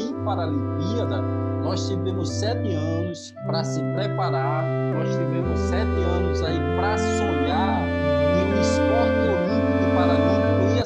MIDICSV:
0, 0, Header, 1, 5, 480
1, 0, Start_track
1, 0, Key_signature, 0, "major"
1, 0, Tempo, 1043478
1, 54, Time_signature, 3, 2, 24, 8
1, 536, Tempo, 1160542
1, 1016, Tempo, 1067616
1, 1496, Tempo, 1018676
1, 2936, Tempo, 1069519
1, 3416, Tempo, 988468
1, 5018, End_track
2, 0, Start_track
2, 0, Title_t, "Clarinet"
2, 0, Program_c, 0, 71
2, 46, Note_on_c, 0, 67, 54
2, 1004, Note_on_c, 0, 74, 57
2, 1010, Note_off_c, 0, 67, 0
2, 1408, Note_off_c, 0, 74, 0
2, 1485, Note_on_c, 0, 76, 69
2, 2218, Note_on_c, 0, 72, 70
2, 2225, Note_off_c, 0, 76, 0
2, 2374, Note_off_c, 0, 72, 0
2, 2461, Note_on_c, 0, 71, 64
2, 2936, Note_on_c, 0, 69, 76
2, 2943, Note_off_c, 0, 71, 0
2, 3416, Note_on_c, 0, 74, 95
2, 3423, Note_off_c, 0, 69, 0
2, 3901, Note_on_c, 0, 72, 91
2, 3908, Note_off_c, 0, 74, 0
2, 4366, Note_on_c, 0, 74, 97
2, 4373, Note_off_c, 0, 72, 0
2, 5018, Note_off_c, 0, 74, 0
2, 5018, End_track
3, 0, Start_track
3, 0, Title_t, "Tenor saxophone"
3, 0, Program_c, 1, 66
3, 0, Note_on_c, 1, 62, 38
3, 54, Note_on_c, 1, 64, 47
3, 61, Note_off_c, 1, 62, 0
3, 1260, Note_off_c, 1, 64, 0
3, 1978, Note_on_c, 1, 67, 54
3, 2217, Note_on_c, 1, 64, 51
3, 2224, Note_off_c, 1, 67, 0
3, 2453, Note_on_c, 1, 67, 62
3, 2460, Note_off_c, 1, 64, 0
3, 2932, Note_off_c, 1, 67, 0
3, 2935, Note_on_c, 1, 65, 64
3, 3416, Note_on_c, 1, 62, 85
3, 3423, Note_off_c, 1, 65, 0
3, 4362, Note_off_c, 1, 62, 0
3, 4365, Note_on_c, 1, 57, 83
3, 5018, Note_off_c, 1, 57, 0
3, 5018, End_track
4, 0, Start_track
4, 0, Title_t, "Alto saxophone"
4, 0, Program_c, 2, 65
4, 0, Note_on_c, 2, 60, 42
4, 50, Note_off_c, 2, 60, 0
4, 53, Note_on_c, 2, 60, 42
4, 1010, Note_on_c, 2, 59, 37
4, 1016, Note_off_c, 2, 60, 0
4, 1345, Note_off_c, 2, 59, 0
4, 1490, Note_on_c, 2, 55, 44
4, 1609, Note_on_c, 2, 60, 44
4, 1616, Note_off_c, 2, 55, 0
4, 1743, Note_on_c, 2, 64, 45
4, 1750, Note_off_c, 2, 60, 0
4, 1864, Note_on_c, 2, 67, 43
4, 1871, Note_off_c, 2, 64, 0
4, 1981, Note_on_c, 2, 64, 42
4, 1988, Note_off_c, 2, 67, 0
4, 2101, Note_on_c, 2, 60, 41
4, 2108, Note_off_c, 2, 64, 0
4, 2216, Note_on_c, 2, 55, 46
4, 2223, Note_off_c, 2, 60, 0
4, 2334, Note_on_c, 2, 60, 44
4, 2341, Note_off_c, 2, 55, 0
4, 2452, Note_off_c, 2, 60, 0
4, 2455, Note_on_c, 2, 55, 50
4, 2579, Note_on_c, 2, 59, 46
4, 2586, Note_off_c, 2, 55, 0
4, 2694, Note_on_c, 2, 64, 47
4, 2701, Note_off_c, 2, 59, 0
4, 2811, Note_on_c, 2, 67, 45
4, 2818, Note_off_c, 2, 64, 0
4, 2927, Note_off_c, 2, 67, 0
4, 2930, Note_on_c, 2, 50, 55
4, 3045, Note_on_c, 2, 53, 54
4, 3052, Note_off_c, 2, 50, 0
4, 3166, Note_on_c, 2, 57, 52
4, 3173, Note_off_c, 2, 53, 0
4, 3291, Note_on_c, 2, 62, 58
4, 3297, Note_off_c, 2, 57, 0
4, 3418, Note_on_c, 2, 57, 61
4, 3426, Note_off_c, 2, 62, 0
4, 3539, Note_on_c, 2, 53, 54
4, 3546, Note_off_c, 2, 57, 0
4, 3660, Note_on_c, 2, 50, 54
4, 3667, Note_off_c, 2, 53, 0
4, 3782, Note_on_c, 2, 53, 62
4, 3789, Note_off_c, 2, 50, 0
4, 3894, Note_on_c, 2, 57, 61
4, 3901, Note_off_c, 2, 53, 0
4, 4013, Note_on_c, 2, 62, 64
4, 4020, Note_off_c, 2, 57, 0
4, 4136, Note_on_c, 2, 57, 59
4, 4144, Note_off_c, 2, 62, 0
4, 4252, Note_on_c, 2, 53, 61
4, 4259, Note_off_c, 2, 57, 0
4, 4370, Note_off_c, 2, 53, 0
4, 4373, Note_on_c, 2, 60, 73
4, 4832, Note_off_c, 2, 60, 0
4, 4848, Note_on_c, 2, 60, 71
4, 5018, Note_off_c, 2, 60, 0
4, 5018, End_track
5, 0, Start_track
5, 0, Title_t, "Bass clarinet"
5, 0, Program_c, 3, 71
5, 54, Note_on_c, 3, 43, 45
5, 999, Note_off_c, 3, 43, 0
5, 1011, Note_on_c, 3, 43, 38
5, 1338, Note_off_c, 3, 43, 0
5, 1495, Note_on_c, 3, 48, 53
5, 2462, Note_on_c, 3, 40, 55
5, 2469, Note_off_c, 3, 48, 0
5, 2936, Note_off_c, 3, 40, 0
5, 2939, Note_on_c, 3, 41, 64
5, 4293, Note_off_c, 3, 41, 0
5, 4376, Note_on_c, 3, 42, 79
5, 4849, Note_on_c, 3, 43, 69
5, 4856, Note_off_c, 3, 42, 0
5, 5018, Note_off_c, 3, 43, 0
5, 5018, End_track
0, 0, End_of_file